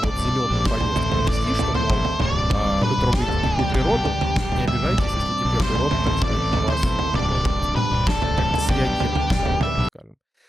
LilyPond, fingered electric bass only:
\new Staff \with { instrumentName = "Fingered electric bass" } { \clef bass \time 4/4 \key c \major \tempo 4 = 97 c,,8 r16 bes,,8. a,,4. b,,16 r16 c,,8~ | c,,8. c,,4~ c,,16 b,,8 r8 d,,8 r16 b,,16 | r8. b,,8. a,,4. b,,16 r16 c,,8~ | c,,8. c,,4~ c,,16 b,,8 r8 d,,8 r16 b,,16 | }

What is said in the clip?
вот зеленую повестку внести, что, мол, а, вы трогаете дикую природу, не обижайтесь, если дикая природа, так сказать, на вас э, может э, как-то среагировать, да, вот это скажем.